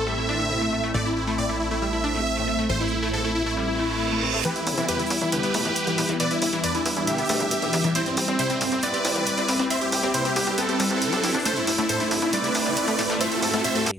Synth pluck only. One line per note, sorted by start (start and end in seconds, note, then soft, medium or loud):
0.07 0.10 G3 medium
0.18 0.21 E4 medium
0.29 0.34 D4 loud
0.40 0.43 A3 medium
0.62 0.70 A3 medium
0.73 0.81 A3 medium
0.84 0.92 A3 medium
0.94 1.00 A3 loud
1.27 1.33 A3 loud
1.38 1.44 A2 medium
1.49 1.57 A3 medium
1.71 1.74 A3 medium
1.82 1.85 G3 medium
1.93 1.96 E4 medium
2.04 2.09 D4 loud
2.15 2.18 A3 medium
2.37 2.45 A3 medium
2.48 2.56 A3 medium
2.59 2.67 A3 loud
2.70 2.75 A3 medium
3.02 3.08 A3 loud
3.13 3.19 A2 medium
3.24 3.32 A3 medium
3.46 3.49 A3 medium
3.57 3.60 G3 medium
3.68 3.71 E4 medium
3.79 3.82 A3 medium
3.90 3.95 A3 medium
4.12 4.20 A3 medium
4.23 4.31 C4 medium
4.34 4.37 A4 loud
4.45 4.50 E3 loud
4.78 4.83 E3 loud
4.89 4.94 E2 medium
5.00 5.08 E3 medium
5.21 5.25 E3 medium
5.32 5.36 D3 medium
5.43 5.47 B3 medium
5.54 5.60 A3 loud
5.65 5.68 E3 medium
5.87 5.95 E3 medium
5.98 6.06 E3 medium
6.09 6.17 E3 medium
6.20 6.25 E3 loud
6.53 6.58 E3 loud
6.64 6.69 E2 medium
6.75 6.83 E3 medium
6.97 7.00 E3 medium
7.08 7.11 D3 medium
7.19 7.22 B3 medium
7.30 7.35 A3 loud
7.40 7.44 E3 medium
7.62 7.70 E3 medium
7.73 7.81 E3 medium
7.84 7.92 E3 loud
7.95 8.01 C4 loud
8.28 8.33 C4 loud
8.39 8.44 C3 medium
8.50 8.58 C4 medium
8.72 8.75 C4 medium
8.83 8.86 B3 medium
8.94 8.97 G4 medium
9.05 9.10 E4 loud
9.16 9.19 C4 medium
9.38 9.46 C4 medium
9.49 9.57 C4 medium
9.59 9.67 C4 loud
9.70 9.76 C4 loud
10.03 10.09 C4 loud
10.14 10.20 C3 medium
10.25 10.33 C4 medium
10.47 10.50 C4 medium
10.58 10.61 B3 medium
10.69 10.72 G4 medium
10.80 10.88 G3 loud
10.91 10.96 E4 medium
11.12 11.16 D4 medium
11.24 11.32 E4 medium
11.34 11.40 D4 loud
11.45 11.51 A3 loud
11.78 11.84 A3 loud
11.89 11.95 A2 medium
12.00 12.08 A3 medium
12.22 12.25 A3 medium
12.33 12.36 G3 medium
12.44 12.47 E4 medium
12.55 12.60 D4 loud
12.66 12.69 A3 medium
12.88 12.96 A3 medium
12.99 13.07 A3 medium
13.10 13.18 A3 loud
13.21 13.26 A3 loud
13.54 13.59 A3 loud
13.64 13.70 A2 medium
13.76 13.84 A3 medium